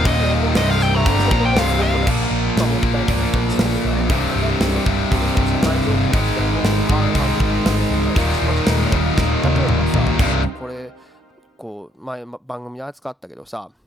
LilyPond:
<<
  \new Staff \with { instrumentName = "Lead electric guitar" } { \time 4/4 \key c \minor \tempo 4 = 118 ees''8 r8 ees''16 f''16 g''16 bes''4 g''16 f''8 f''8 | r1 | r1 | r1 |
r1 | r1 | }
  \new Staff \with { instrumentName = "Analog synth pad" } { \time 4/4 \key c \minor << { <bes bes'>4 <c' c''>2. | r1 | r1 | <aes bes'>1 |
f''1 | r1 | } \\ { ees'4 g'2. | r1 | r1 | ees'1~ |
ees'1 | r1 | } >> }
  \new Staff \with { instrumentName = "Distorted electric guitar" } { \clef bass \time 4/4 \key c \minor <ees, bes, ees>4 <c, g, c>4 <g, d g>8 <bes, f bes>8 <c, g, c>4 | <bes, f bes>4. <bes, f bes>2~ <bes, f bes>8 | <c, g, c>4. <c, g, c>2~ <c, g, c>8 | <aes, ees aes>4. <aes, ees aes>2~ <aes, ees aes>8 |
<ees, bes, ees>4. <ees, bes, ees>2~ <ees, bes, ees>8 | <c, g, c>8 r2. r8 | }
  \new Staff \with { instrumentName = "Distorted electric guitar" } { \clef bass \time 4/4 \key c \minor <ees, bes, ees>4 <c, g, c>4 <g, d g>8 <bes, f bes>8 <c, g, c>4 | <bes, f bes>2 <bes, f bes>2 | <c, g, c>2 <c, g, c>2 | <aes, ees aes>2 <aes, ees aes>2 |
<ees, bes, ees>2 <ees, bes, ees>2 | <c, g, c>8 r2. r8 | }
  \new Staff \with { instrumentName = "Picked electric bass" } { \clef bass \time 4/4 \key c \minor ees,,4 c,,4 g,,8 bes,,8 c,,4 | bes,,8 bes,,8 bes,,8 bes,,8 des,,8 bes,,8 bes,,8 bes,,8 | c,,8 c,,8 c,,8 c,,8 c,,8 c,,8 c,,8 g,,8 | aes,,8 aes,,8 aes,,8 aes,,8 c,8 aes,,8 aes,,8 des,,8 |
ees,,8 ees,,8 ees,,8 ees,,8 ees,,8 ees,,8 ees,,8 bes,,8 | c,,8 r2. r8 | }
  \new DrumStaff \with { instrumentName = "Drums" } \drummode { \time 4/4 <hho bd>4 <hho sn>4 <hho bd>16 sn16 bd8 <hho sn>4 | <cymc bd>4 <hho sn>8 bd8 <hho bd>8 bd8 <hho sn>4 | <hho bd>4 <hho sn>8 bd8 <hho bd>8 bd8 <hho sn>4 | <hho bd>4 <hho sn>8 bd8 <hho bd>8 bd8 <hho sn>4 |
<hho bd>4 <hho sn>8 bd8 <bd sn>8 tommh16 tommh16 toml8 tomfh16 tomfh16 | <cymc bd>4 r4 r4 r4 | }
>>